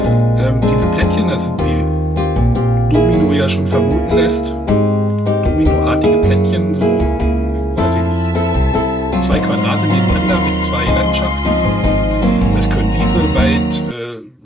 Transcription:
<<
  \new Staff \with { instrumentName = "String section" } { \time 4/4 \key aes \lydian \tempo 4 = 155 << { r1 | r1 | r1 | r1 |
r1 | a''1 | c'''1~ | c'''1 |
bes''1 | } \\ { r1 | r1 | r1 | r1 |
r1 | e''1 | <f'' bes''>1 | <f' ees''>1 |
<ges' c''>1 | } >> }
  \new Staff \with { instrumentName = "Nylon-string guitar" } { \time 4/4 \key aes \lydian << { <aes c' d'>4. <aes c' d'>4 <aes c' d'>4. | <c' f' g'>4. <c' f' g'>4 <c' f' g'>4 <bes e' aes'>8~ | <bes e' aes'>4. <ais e' gis'>4 <ais e' gis'>4. | <c' ees' g'>4 r8 <c' ees' g'>4 <c' ees' g'>4 <bes e' aes'>8~ |
<bes e' aes'>4. <ais e' gis'>4 <ais e' gis'>4. | <c' e' a'>4. <c' e' a'>4 <c' e' a'>4 <fis c' f'>8~ | <fis c' f'>4. <ges c' f'>4 <ges c' f'>4. | <f c' ees'>4 r8 <f c' ees'>4 <f c' ees'>4 <fis bes c'>8~ |
<fis bes c'>4. <ges bes c'>4 <ges bes c'>4. | } \\ { bes,2 f2 | ees2 bes,2 | fis2 cis2 | aes2 ees2 |
fis2 cis2 | f2 c2 | aes,2 ees2 | des2 aes,2 |
aes,2 ees2 | } >> }
  \new Staff \with { instrumentName = "Upright bass" } { \clef bass \time 4/4 \key aes \lydian bes,,2 f,8 f,4. | ees,2 bes,,8 bes,,4. | fis,2 cis,8 cis,4. | aes,2 ees,8 ees,4. |
fis,2 cis,8 cis,4. | f,2 c,8 c,4. | aes,2 ees,8 ees,4. | des,2 aes,,8 aes,,4. |
aes,,2 ees,8 ees,4. | }
>>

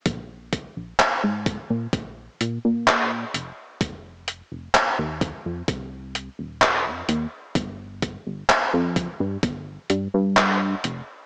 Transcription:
<<
  \new Staff \with { instrumentName = "Analog synth bass" } { \clef bass \time 4/4 \key f \dorian \tempo 4 = 64 bes,,8. bes,,16 r16 aes,16 r16 bes,16 bes,,16 r16 bes,16 bes,8. f,,16 r16 | f,,8. f,,16 r16 ees,16 r16 f,16 c,8. ees,,8 f,16 ees,16 r16 | g,,8. g,,16 r16 f,16 r16 g,16 g,,16 r16 g,16 g,8. f,,16 r16 | }
  \new DrumStaff \with { instrumentName = "Drums" } \drummode { \time 4/4 <hh bd>8 <hh bd>8 <hc hh>8 <hh bd>8 <hh bd>8 hh8 <hc hh>8 hh8 | <hh bd>8 hh8 <hc hh>8 <hh bd>8 <hh bd>8 hh8 <hc hh>8 hh8 | <hh bd>8 <hh bd>8 <hc hh>8 <hh bd>8 <hh bd>8 hh8 <hc hh>8 hh8 | }
>>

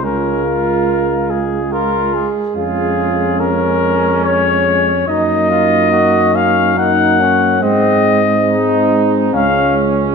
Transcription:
<<
  \new Staff \with { instrumentName = "Trumpet" } { \time 3/4 \key des \major \tempo 4 = 71 bes'4. aes'8 f'8 r8 | aes'4 bes'4 des''4 | ees''4. f''8 ges''4 | ees''4. r8 f''8 r8 | }
  \new Staff \with { instrumentName = "Flugelhorn" } { \time 3/4 \key des \major des'8 f'4 r8 bes'8 aes'8 | f'4 des'2 | ees'8 f'8 ges'8 des'8 ees'8 des'8 | c'8 r8 ees'4 des'4 | }
  \new Staff \with { instrumentName = "French horn" } { \time 3/4 \key des \major f'2~ f'8 r8 | des'2. | ees'2 ees'8 des'8 | c'2 des'4 | }
  \new Staff \with { instrumentName = "Euphonium" } { \clef bass \time 3/4 \key des \major aes2.~ | aes2. | bes2 bes4 | aes2 aes4 | }
  \new Staff \with { instrumentName = "Bass trombone" } { \clef bass \time 3/4 \key des \major des,2~ des,8 r8 | f,2. | ges,2. | aes,2 des,4 | }
>>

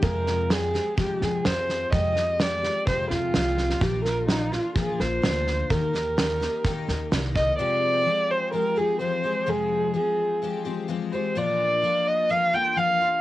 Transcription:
<<
  \new Staff \with { instrumentName = "Viola" } { \time 4/4 \key f \dorian \tempo 4 = 127 bes'4 aes'4 g'8 aes'8 c''4 | ees''4 d''4 c''8 f'4. | g'8 bes'8 ees'8 f'8 aes'8 c''4. | bes'2. r8 ees''8 |
d''4. c''8 bes'8 aes'8 c''4 | aes'4 aes'4. r4 c''8 | d''4. ees''8 f''8 g''8 f''4 | }
  \new Staff \with { instrumentName = "Twelve-string acoustic guitar" } { \time 4/4 \key f \dorian <f, c f aes c' g'>4 <f aes c' g'>8 <f aes c' g'>8 <f, c f aes c' g'>4 <f aes c' g'>4 | <f, c f aes c' g'>8 <f aes c' g'>8 <f aes c' g'>8 <f aes c' g'>8 <f, c f aes c' g'>4 <f aes c' g'>4 | <bes, f bes d' f'>4 <f bes d' f'>8 <bes d' f'>8 <bes, f bes d' f'>4 <f bes d' f'>4 | <ees bes ees' g'>8 <bes ees' g'>8 <ees bes ees' g'>8 <bes ees' g'>8 <ees bes ees' g'>4 <ees bes ees' g'>4 |
<f, c f aes c' g'>4 <f aes c' g'>4 <f aes c' g'>8 <f aes c' g'>8 <f aes c' g'>8 <f aes c' g'>8 | <f, c f aes c'>4 <f aes c'>4 <f aes c' g'>8 <f aes c' g'>8 <f aes c' g'>8 <f aes c' g'>8 | <bes, f bes d' f'>4 <f bes d' f'>4 <f bes d' f'>8 <bes d' f'>8 <f bes d' f'>8 <bes d' f'>8 | }
  \new Staff \with { instrumentName = "Upright bass" } { \clef bass \time 4/4 \key f \dorian f,2 r8 f,8 f,4 | f,2 r8 f,8 c,4 | bes,,2 r8 bes,,8 d,4 | ees,2 r8 ees,8 c,4 |
r1 | r1 | r1 | }
  \new DrumStaff \with { instrumentName = "Drums" } \drummode { \time 4/4 <bd sn>8 sn8 sn8 sn8 <bd sn>8 sn8 sn8 sn8 | <bd sn>8 sn8 sn8 sn8 <bd sn>8 sn8 sn8 sn16 sn16 | <bd sn>8 sn8 sn8 sn8 <bd sn>8 sn8 sn8 sn8 | <bd sn>8 sn8 sn8 sn8 <bd sn>8 sn8 sn8 <bd sn>8 |
r4 r4 r4 r4 | r4 r4 r4 r4 | r4 r4 r4 r4 | }
>>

